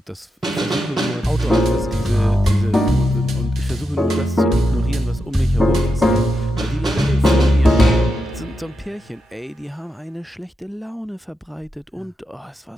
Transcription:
0.43 snare medium
0.57 snare medium
0.70 snare medium
0.96 snare medium
1.23 1.74 A#1 medium
1.23 open hi-hat soft
1.38 snare soft
1.50 2.02 A#3 medium
1.50 2.03 C#4 medium
1.50 2.03 F4 medium
1.50 2.03 G#4 medium
1.50 2.03 C5 medium
1.50 snare soft
1.65 closed hi-hat medium
1.78 1.91 G#1 medium
1.92 2.04 F#1 medium
1.92 open hi-hat soft
2.05 2.43 G1 medium
2.05 open hi-hat soft
2.46 2.84 G2 medium
2.46 cross-stick medium
2.46 closed hi-hat medium
2.73 2.86 A#3 medium
2.73 2.86 D4 medium
2.73 2.86 D#4 medium
2.73 2.86 F#4 medium
2.73 2.86 D5 medium
2.73 open hi-hat soft
2.87 3.65 C2 medium
2.87 open hi-hat soft
3.28 closed hi-hat medium
3.56 open hi-hat soft
3.69 4.47 F2 medium
3.69 open hi-hat soft
3.97 4.09 A3 medium
3.97 4.09 D#4 soft
3.97 4.09 F4 soft
3.97 4.10 G#4 soft
3.97 4.10 C#5 medium
4.10 cross-stick medium
4.10 closed hi-hat medium
4.37 4.50 A#3 medium
4.37 4.50 C#4 medium
4.37 4.50 F4 medium
4.37 4.50 G#4 medium
4.37 4.50 A#4 medium
4.51 5.16 A#1 medium
4.51 open hi-hat soft
4.93 closed hi-hat medium
5.20 muted upright bass stroke soft
5.33 5.98 F1 medium
5.33 open hi-hat soft
5.60 5.73 A#3 medium
5.60 5.73 C#4 medium
5.60 5.73 F4 medium
5.60 5.73 G#4 medium
5.60 5.73 C5 medium
5.74 cross-stick medium
5.74 closed hi-hat medium
6.01 6.15 G#1 medium
6.01 6.14 A#3 medium
6.01 6.14 C#4 medium
6.01 6.14 F4 medium
6.01 6.14 G#4 medium
6.01 6.14 C5 medium
6.01 open hi-hat soft
6.16 6.93 A#1 medium
6.16 open hi-hat soft
6.57 snare soft
6.84 snare medium
6.96 7.75 C#2 medium
6.96 snare medium
7.24 7.37 A#3 medium
7.24 7.37 C#4 medium
7.24 7.37 F4 medium
7.24 7.37 G#4 medium
7.24 7.37 C5 medium
7.24 snare medium
7.39 snare medium
7.65 7.78 A#3 medium
7.65 7.78 C#4 medium
7.65 7.78 F4 medium
7.65 7.78 G#4 medium
7.65 7.78 D#5 medium
7.65 kick medium
7.65 crash medium
7.79 8.05 A#1 medium
7.79 8.04 A#3 medium
7.79 8.04 C#4 medium
7.79 8.04 F4 medium
7.79 8.04 G#4 medium
7.79 8.04 C5 medium
7.79 kick medium
7.79 snare medium
7.79 ride bell medium

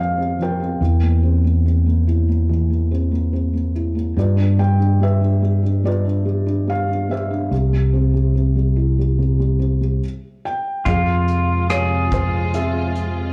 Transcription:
0.00 0.76 F2 medium
0.00 0.39 F3 medium
0.00 0.18 C4 soft
0.00 0.81 G#4 medium
0.00 0.42 C5 medium
0.00 0.82 D#5 medium
0.00 0.82 F5 medium
0.18 0.58 C4 soft
0.39 0.79 F3 soft
0.39 2.04 A#4 medium
0.39 2.04 C5 medium
0.39 1.62 G5 medium
0.60 0.80 C4 soft
0.81 4.12 E2 medium
0.81 2.48 E3 medium
1.02 1.43 A#3 soft
1.23 1.64 C4 soft
1.44 1.85 A#3 soft
1.66 2.90 C4 soft
1.86 2.27 A#3 soft
2.07 3.70 E4 medium
2.28 2.68 A#3 soft
2.49 4.12 E3 medium
2.70 3.10 A#3 soft
2.91 3.32 C4 soft
3.11 3.52 A#3 soft
3.33 4.14 C4 soft
3.53 3.94 A#3 soft
3.75 4.15 E4 soft
3.95 4.15 A#3 soft
4.16 7.48 G2 medium
4.16 4.57 G3 medium
4.16 5.81 F4 medium
4.16 5.02 B4 medium
4.16 4.60 D5 medium
4.37 4.78 D4 soft
4.59 4.99 G3 medium
4.59 5.01 G5 medium
4.80 5.20 D4 medium
5.00 5.40 G3 soft
5.00 5.85 B4 medium
5.00 5.88 E5 medium
5.21 5.61 D4 soft
5.42 5.82 G3 soft
5.63 6.03 D4 soft
5.84 6.24 G3 medium
5.84 7.49 F4 medium
5.84 7.49 B4 medium
5.84 6.71 D5 medium
6.05 6.45 D4 soft
6.25 6.66 G3 medium
6.46 6.87 D4 soft
6.67 7.08 G3 soft
6.67 7.12 F5 medium
6.88 7.29 D4 soft
7.09 7.50 G3 soft
7.09 10.43 G4 medium
7.09 10.43 C5 medium
7.09 10.42 E5 medium
7.31 7.51 D4 soft
7.51 9.99 C2 medium
7.51 9.17 C3 medium
7.73 8.12 G3 soft
7.93 8.34 C4 medium
8.14 8.54 G3 soft
8.35 9.58 C4 soft
8.56 8.97 G3 soft
8.76 9.99 E4 medium
8.99 9.38 G3 soft
9.19 10.00 C3 medium
9.39 9.79 G3 soft
9.59 10.01 C4 soft
9.81 10.02 G3 soft
10.45 10.88 G5 medium
10.85 13.32 F2 medium
10.85 13.32 C3 medium
10.85 13.32 F3 medium
10.85 13.32 G#3 medium
10.85 11.69 F4 medium
10.85 13.32 F4 medium
10.85 11.69 G#4 medium
10.85 11.73 F5 medium
10.85 kick medium
10.85 closed hi-hat medium
11.28 closed hi-hat medium
11.69 12.52 C3 soft
11.69 12.52 F4 soft
11.69 13.32 G#4 medium
11.69 12.52 G#4 soft
11.69 12.10 C#5 medium
11.69 cross-stick medium
11.69 closed hi-hat medium
12.12 12.56 C5 medium
12.12 kick medium
12.12 closed hi-hat soft
12.54 13.32 C4 soft
12.54 13.32 F4 soft
12.54 13.32 G#4 soft
12.54 13.32 E5 medium
12.54 closed hi-hat medium
12.95 closed hi-hat soft

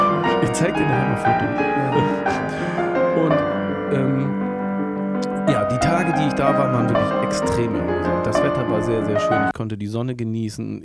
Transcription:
0.00 0.23 G1 medium
0.00 0.24 G2 medium
0.00 0.29 F3 medium
0.00 0.20 G3 medium
0.00 0.10 F4 medium
0.00 0.29 B4 medium
0.00 0.29 C5 medium
0.00 0.24 D5 medium
0.00 0.29 B5 loud
0.00 0.29 C6 loud
0.00 0.26 D6 loud
0.10 0.26 F4 medium
0.24 1.23 C2 medium
0.24 0.72 A#4 loud
0.24 0.75 A#5 loud
0.42 0.69 D#4 medium
0.59 0.86 D#3 medium
0.75 1.03 D#4 medium
0.75 0.92 G#4 medium
0.75 0.92 G#5 medium
0.93 1.20 G3 medium
0.93 1.24 G4 medium
0.93 1.23 G5 loud
1.10 1.26 D#4 medium
1.25 2.23 A#1 medium
1.25 1.57 G4 medium
1.25 1.59 G5 loud
1.42 1.69 D4 medium
1.58 1.86 D3 medium
1.58 1.91 G#4 medium
1.58 1.92 G#5 loud
1.76 2.03 D4 medium
1.92 2.20 G3 medium
1.92 2.24 A#4 medium
1.92 2.26 A#5 medium
2.10 2.27 D4 medium
2.26 3.29 G#1 medium
2.26 2.74 G4 medium
2.26 2.77 G5 loud
2.43 2.71 G#3 medium
2.60 2.88 F3 medium
2.78 3.06 G#3 medium
2.78 2.95 F4 medium
2.78 2.95 F5 medium
2.95 3.25 F3 medium
2.95 3.30 C4 medium
2.95 3.32 C5 loud
3.13 3.32 G#3 medium
3.31 5.44 G1 medium
3.31 4.38 D4 medium
3.31 4.41 D5 medium
3.50 3.80 G3 medium
3.68 3.98 D3 medium
3.87 4.16 G3 medium
4.05 4.34 D3 soft
4.24 4.52 G3 medium
4.41 4.70 B3 medium
4.60 4.88 G3 medium
4.79 5.07 D3 medium
4.96 5.24 G3 medium
5.15 5.42 B3 medium
5.31 5.48 G3 medium
5.47 5.80 C2 medium
5.47 5.81 D#5 medium
5.81 6.12 D#3 soft
5.81 6.12 G3 soft
5.81 6.12 C4 soft
5.81 5.98 F5 loud
5.97 6.14 G#5 medium
6.13 6.44 D#3 soft
6.13 6.44 G3 soft
6.13 6.45 C4 soft
6.13 6.47 G5 medium
6.46 6.77 D#3 soft
6.46 6.77 G3 soft
6.46 6.77 C4 medium
6.46 6.95 D#5 medium
6.79 7.08 D#3 soft
6.79 7.08 G3 soft
6.79 7.08 C4 soft
6.95 7.11 D5 medium
7.11 7.40 D#3 soft
7.11 7.40 G3 soft
7.11 7.40 C4 soft
7.11 7.42 C5 medium
7.42 7.73 F2 medium
7.42 7.89 A#4 medium
7.74 8.02 F3 soft
7.74 8.02 G#3 soft
7.74 8.02 D4 medium
7.88 8.04 G#4 medium
8.05 8.34 F3 soft
8.05 8.34 G#3 soft
8.05 8.34 D4 soft
8.05 8.36 C5 medium
8.35 8.65 F3 medium
8.35 8.65 G#3 medium
8.35 8.65 D4 medium
8.35 9.15 D5 medium
8.67 8.96 F3 soft
8.67 8.97 G#3 medium
8.67 8.97 D4 medium
9.00 9.29 F3 soft
9.00 9.30 G#3 medium
9.00 9.30 D4 soft
9.15 9.32 D#5 loud
9.31 9.51 F#2 medium
9.31 9.51 F#5 medium

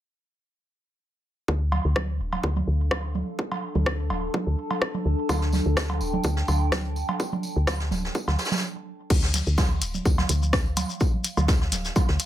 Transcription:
1.48 1.80 D2 medium
1.48 8.63 D4 medium
1.48 kick loud
1.65 8.63 A4 medium
1.69 5.50 F5 medium
1.69 cowbell medium
1.69 high conga soft
1.85 2.21 D2 medium
1.96 kick loud
1.96 cross-stick medium
1.96 high conga medium
2.20 2.38 D1 loud
2.33 cowbell medium
2.33 high conga soft
2.44 2.62 D2 loud
2.44 kick loud
2.56 high conga medium
2.67 3.23 D2 medium
2.91 kick loud
2.91 cross-stick medium
2.91 cowbell medium
2.91 high conga soft
3.15 8.63 A5 medium
3.15 high conga medium
3.39 kick loud
3.52 cowbell medium
3.52 high conga soft
3.75 4.12 D2 medium
3.75 high conga medium
3.86 kick loud
3.86 cross-stick loud
4.10 4.29 D1 loud
4.10 cowbell medium
4.10 high conga soft
4.34 kick loud
4.34 high conga medium
4.47 4.55 D2 medium
4.71 cowbell medium
4.71 high conga soft
4.82 kick loud
4.82 cross-stick medium
4.94 high conga medium
5.05 5.15 D2 medium
5.29 5.61 D2 loud
5.29 kick loud
5.29 tambourine medium
5.29 cowbell medium
5.29 high conga soft
5.36 8.63 G5 medium
5.42 snare soft
5.52 snare soft
5.52 tambourine medium
5.52 high conga medium
5.66 6.02 D2 medium
5.77 kick loud
5.77 cross-stick medium
5.77 snare loud
5.77 tambourine medium
5.90 cowbell medium
5.90 high conga soft
6.01 6.19 D1 loud
6.01 tambourine medium
6.13 high conga medium
6.23 6.43 D2 loud
6.23 kick loud
6.23 tambourine medium
6.37 snare medium
6.48 7.04 D2 medium
6.48 tambourine medium
6.48 cowbell medium
6.48 high conga soft
6.72 kick loud
6.72 cross-stick medium
6.72 snare loud
6.72 tambourine medium
6.72 high conga medium
6.85 closed hi-hat soft
6.96 tambourine medium
7.09 cowbell medium
7.09 high conga soft
7.20 kick loud
7.20 tambourine medium
7.33 high conga medium
7.43 tambourine medium
7.56 7.93 D2 medium
7.67 kick loud
7.67 cross-stick medium
7.67 snare loud
7.67 tambourine medium
7.67 cowbell medium
7.67 high conga soft
7.80 snare medium
7.91 8.10 D1 loud
7.91 snare soft
7.91 tambourine medium
7.91 high conga medium
8.05 snare soft
8.15 kick loud
8.15 tambourine medium
8.28 8.36 D2 medium
8.28 snare medium
8.28 cowbell medium
8.28 high conga soft
8.39 snare medium
8.39 tambourine medium
8.45 snare medium
8.45 tambourine medium
8.51 snare medium
8.51 tambourine medium
8.51 high conga medium
8.57 snare medium
8.57 tambourine medium
9.10 9.42 D2 medium
9.10 kick loud
9.10 crash medium
9.10 tambourine medium
9.10 shekere soft
9.22 snare soft
9.34 snare soft
9.34 closed hi-hat medium
9.34 tambourine medium
9.34 high conga soft
9.34 shekere loud
9.46 9.83 D2 medium
9.46 shekere soft
9.58 kick loud
9.58 snare loud
9.58 tambourine loud
9.58 cowbell medium
9.58 high conga medium
9.58 shekere soft
9.74 12.26 F5 medium
9.81 10.00 D1 loud
9.81 closed hi-hat medium
9.81 tambourine medium
9.81 shekere medium
9.94 high conga soft
9.94 shekere soft
10.05 10.24 D2 loud
10.05 kick loud
10.05 tambourine medium
10.05 shekere soft
10.18 snare medium
10.18 cowbell medium
10.18 high conga medium
10.29 10.85 D2 medium
10.29 closed hi-hat medium
10.29 tambourine medium
10.29 low conga medium
10.29 shekere loud
10.43 shekere medium
10.53 kick loud
10.53 cross-stick loud
10.53 snare loud
10.53 tambourine medium
10.53 high conga soft
10.53 shekere soft
10.66 closed hi-hat soft
10.77 closed hi-hat medium
10.77 tambourine medium
10.77 cowbell medium
10.77 high conga medium
10.77 shekere medium
10.89 shekere medium
11.00 kick loud
11.00 tambourine medium
11.00 shekere soft
11.13 high conga soft
11.24 closed hi-hat medium
11.24 tambourine medium
11.24 shekere loud
11.37 11.74 D2 medium
11.37 cowbell medium
11.37 high conga medium
11.37 shekere medium
11.48 kick loud
11.48 snare loud
11.48 tambourine medium
11.48 shekere soft
11.61 snare soft
11.72 11.91 D1 loud
11.72 snare soft
11.72 closed hi-hat medium
11.72 tambourine medium
11.72 high conga soft
11.72 shekere loud
11.85 snare medium
11.85 shekere medium
11.96 kick loud
11.96 tambourine medium
11.96 cowbell medium
11.96 high conga medium
11.96 shekere soft
12.08 12.17 D2 medium
12.08 snare medium
12.20 closed hi-hat medium
12.20 tambourine medium
12.20 shekere medium

